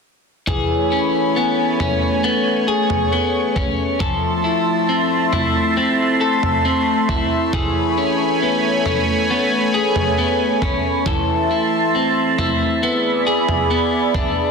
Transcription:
0.47 E3 A3 G#4 C#5 G#5 B5, kick, floor tom
0.92 C#4
1.36 B3
1.80 C#4, floor tom
2.24 B3 C#6
2.68 G#4
2.90 floor tom
3.12 B3
3.56 C#4, kick, floor tom
4.00 F3 A3 A4 E5 A5 C6, kick, floor tom
4.44 E4
4.89 C4
5.33 E4, floor tom
5.77 C4
6.21 A4
6.43 floor tom
6.65 C4
7.09 E4, kick, floor tom
7.53 E3 G#4 C#5 G#5 B5, kick, floor tom
7.98 C#4
8.42 B3
8.86 C#4, floor tom
9.30 B3
9.74 G#4
9.96 floor tom
10.18 B3
10.62 C#4, kick, floor tom
11.06 E3 A4 E5 A5 C6, kick, floor tom
11.51 E4
11.95 C4
12.38 E4, floor tom
12.83 B3 G#4 D5 B5
13.27 G#4
13.49 floor tom
13.70 B3
14.14 D4, kick, floor tom

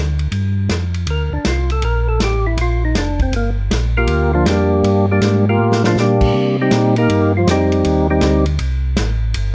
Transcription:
Already playing: D2
0.19 ride
0.32 G2, ride
0.69 F2, snare, hi-hat pedal, ride
0.94 ride
1.07 D2 A#4, ride
1.32 D2 D4
1.45 C2 F4, snare, hi-hat pedal, ride
1.70 A4, ride
1.82 A#1 A#4, ride
2.09 A4
2.20 A1, snare, hi-hat pedal, ride
2.24 G4
2.47 E4
2.57 A#1, ride
2.61 F4
2.85 D#4
2.95 F1 D4, snare, hi-hat pedal, ride
3.19 C4, kick, ride
3.32 G1 A#3, ride
3.70 A#1, snare, hi-hat pedal, ride
3.97 A#3 F4 G4 A#4
4.07 D2, ride
4.33 F3 A#3 D4 F4
4.46 F2 G3 A#3 D4 G4, snare, hi-hat pedal, ride
4.83 G2, ride
5.11 G3 A#3 D4 G4
5.21 G#2, snare, hi-hat pedal, ride
5.49 A#3 F4 G4 A#4
5.59 A2
5.72 snare
5.84 F3 A#3 D4 F4, snare
5.96 A#2 G4, snare, hi-hat pedal
6.00 G3 A#3 D4
6.21 kick, crash
6.34 C3
6.61 G3 C4 D#4 G4
6.71 A#2, snare, hi-hat pedal, ride
6.96 A#3 D#4 G4 A#4, ride
7.09 G2, ride
7.37 F3 F4
7.47 F2 C4 D#4 G4, snare, hi-hat pedal, ride
7.51 G3
7.72 ride
7.84 D#2, ride
8.10 G3 C4 D#4 G4
8.21 D2, snare, hi-hat pedal, ride
8.46 ride
8.59 C2, ride
8.97 A1, snare, hi-hat pedal, ride
9.34 G1, ride

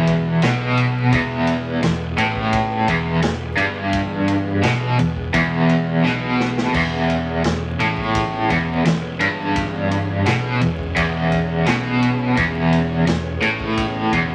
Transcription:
Already playing: E1 E2 E3 B3 G#4 B4
0.07 kick, ride
0.42 B1 B2, snare, ride
0.77 ride
1.12 E1 E2, kick, ride
1.47 ride
1.83 E1 E2, snare, ride
2.18 A1 A2, ride
2.35 kick
2.53 kick, ride
2.88 E1 E2, kick, ride
3.22 E1 E2, snare, ride
3.57 G1 G2, ride
3.93 kick, ride
4.28 ride
4.63 B1 B2, snare, ride
4.98 E1 E2, ride
5.16 kick
5.34 E1 E2, kick, ride
5.69 ride
6.04 B1 B2, snare
6.40 snare
6.58 snare
6.74 E1 E2 C#5, kick, crash
7.10 ride
7.44 E1 E2, snare, ride
7.79 A1 A2, ride
7.97 kick
8.15 kick, ride
8.50 E1 E2, kick, ride
8.84 E1 E2, snare, ride
9.20 G1 G2, ride
9.56 kick, ride
9.91 ride
10.25 B1 B2, snare, ride
10.60 E1 E2, ride
10.79 kick
10.96 E1 E2, kick, ride
11.31 kick, ride
11.66 B1 B2, snare, ride
12.03 ride
12.37 E1 E2, kick, ride
12.73 ride
13.07 E1 E2, snare, ride
13.42 A1 A2, ride
13.60 kick
13.77 kick, ride
14.12 E1 E2, kick, ride

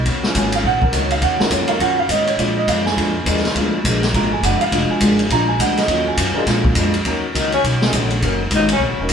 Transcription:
0.05 D#2 D#3 A#3 C#4 F#4, kick, ride
0.23 F#3 C#4 F4, snare
0.35 G#1 D#3 A#3 C#4 F#4 G#5, kick, hi-hat pedal, ride
0.52 F5, ride
0.64 A#1 D#3 A#3 C#4 F#4 F#5, kick
0.82 A#4, kick
0.92 C#2 D#3 F#3 A#3 C#4 D#4 A#4 C#5, kick, hi-hat pedal, ride
0.96 C#4 F#4
1.10 F5, ride
1.22 D#2 D#3 A#3 C#4 F#4 F#5, kick, ride
1.38 F#3 C#4 D#4 F4 A#4, muted upright bass stroke, snare
1.50 F2 D#3 A#3 C#4 F#4 C#5, kick, hi-hat pedal, ride
1.67 F#3 C#4 D#4 A#4 F5, ride
1.80 F#2 D#3 F#3 A#3 C#4 F4 F#4 F#5, kick, ride
1.99 F5
2.09 G#2 D#3 A#3 C#4 F#4 D#5, kick, hi-hat pedal, ride
2.27 C#5, ride
2.38 A#2 F3 G#3 D4 F4 D5, kick, ride
2.42 D4
2.57 D#5
2.67 F#2 A#2 F3 G#3 D4 F5, kick, hi-hat pedal, ride
2.86 G#5, snare
2.97 F2 A#2 F3 G#3 D4 F4, kick, ride
3.25 D#2 A#2 F3 G#3 D4 F4 A#4, kick, hi-hat pedal, ride
3.37 snare
3.45 snare, ride
3.55 D2 A#2 F3 G#3 D4 F4, kick, ride
3.84 A#1 A#2 F3 G#3 D4 F4 A#4, kick, hi-hat pedal, ride
4.03 snare, ride
4.14 G#1 A#2 F3 G#3 D4 F4 A#5, kick, ride
4.18 D4
4.33 G#5
4.42 F#1 A#2 F3 G#3 D4 F#5, kick, hi-hat pedal, ride
4.57 E5 F5, muted upright bass stroke, ride
4.71 F1 A#2 F3 G#3 D4 F4, kick, ride
4.90 G#5, muted upright bass stroke
5.00 G#1 A#2 F3 G#3 D4 F4 A#4, kick, hi-hat pedal, ride
5.19 ride
5.30 A#1 A#2 F3 G#3 D4 F4 A#5, kick, ride
5.48 G#5
5.58 D2 A#2 F3 G#3 D4 F#5, kick, hi-hat pedal, ride
5.77 D#5, snare, ride
5.88 D#2 D#3 F#3 A#3 C#4 F4 F#4, kick, ride
6.08 G#5
6.17 F#2 D#3 A#3 C#4 F#4, kick, hi-hat pedal, ride
6.35 G#3 D4 F4 A#4, muted upright bass stroke
6.46 A#2 F3 G#3 D4 F4, kick, snare, ride
6.64 kick
6.75 F2 A#2 F3 G#3 D4, kick, hi-hat pedal, ride
6.94 ride
7.05 D#2 D#3 F#3 A#3 C#4 D#4 F#4 A#4, kick, ride
7.33 C#2 D#3 F#3 A#3 C#4 D#4 A#4, kick, hi-hat pedal, ride
7.37 C#4 D#4 F#4
7.52 C#4, ride
7.64 B1 D#3 A#3 C#4 F#4, kick, ride
7.82 F#3 A#3 C#4 D#4 G#4, snare
7.93 A#1 D#3 A#3 C#4, kick, hi-hat pedal, ride
7.97 F#4
8.10 ride
8.22 F#1 D#3 F#3 A#3 C#4 D#4 A#4, kick, ride
8.26 C#4 F#4
8.51 G#1 D#3 A#3 C#4, kick, hi-hat pedal, ride
8.55 D#4 F#4
8.69 C#4, ride
8.80 A#1 D#3 A#3 C#4 F#4, kick
8.91 F#1
9.00 D#1 F#3 A#3 C#4 D#4 A#4
9.09 C#2, kick, hi-hat pedal, ride

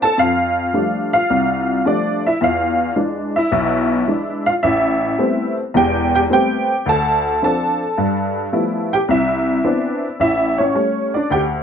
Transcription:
0.02 A4 A5
0.17 F2 F5
0.21 F4
0.73 F3 G3 A3 D4
1.13 F4 F5
1.30 C2
1.85 F3 G3 A3 D4 D5
2.26 E4 E5
2.41 E2 F4 F5
2.96 E3 G#3 D4
3.36 E4 E5
3.51 B1 B2
4.07 E3 G#3 D4
4.46 F4 F5
4.63 A1 E4 E5
5.19 G3 A3 B3 C4
5.74 E1 E2 G4 G5
6.15 G4 G5
6.30 G3 A3 B3 C4 G5
6.34 G4
6.86 D2 A4 A5
7.42 F3 C4 D4 A4 A5
7.98 G2
8.52 F3 G3 A3 B3 E4
8.93 G4 G5
9.08 C2 E4 E5
9.64 E3 B3 C4 D4
10.20 A1 E4 E5
10.58 C#4 C#5
10.75 G3 A3 C#4
11.14 D4 D5
11.30 D2 G4 G5

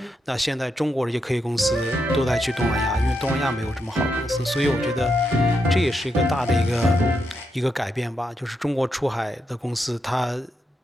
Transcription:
1.58 C2 C5, high timbale, long guiro
1.75 D5
1.92 E4 G4 C5, high conga, high timbale, short guiro
2.09 C5, high conga, high timbale, short guiro
2.26 C2 E5, high timbale, long guiro
2.43 G5
2.60 C2 E4 G4 D5, high conga, high timbale, low timbale, short guiro
2.75 A5, high timbale, short guiro
2.94 C2 G5, high timbale, long guiro
3.27 E4 G4 C5 G5, high conga, high timbale, short guiro
3.45 high timbale, short guiro
3.62 C2, high timbale, long guiro
3.95 C2 E4 G4 C5, high conga, high timbale, low timbale, short guiro
4.13 high timbale, short guiro
4.29 A#1 C5, high timbale, long guiro
4.46 D5
4.64 D4 F4 A#4, high conga, high timbale, short guiro
4.80 C5, high timbale, short guiro
4.97 A#1 F5, high timbale, long guiro
5.28 A#1 D4 F4 F5
5.32 A#4, high conga, high timbale, low timbale, short guiro
5.48 high timbale, short guiro
5.52 G5
5.64 F2 C4 F4 A4 F5, high conga, high timbale, long guiro
6.15 F2 C4 F4 A4 F5, high conga, high timbale, long guiro
6.47 F2 C4 F4 A4 F5, high conga, high timbale, long guiro
6.82 F2 C4 F4 A4 F5, high conga, high timbale, long guiro
6.99 F1 C4 F4 A4 F5, low conga, low timbale, long guiro

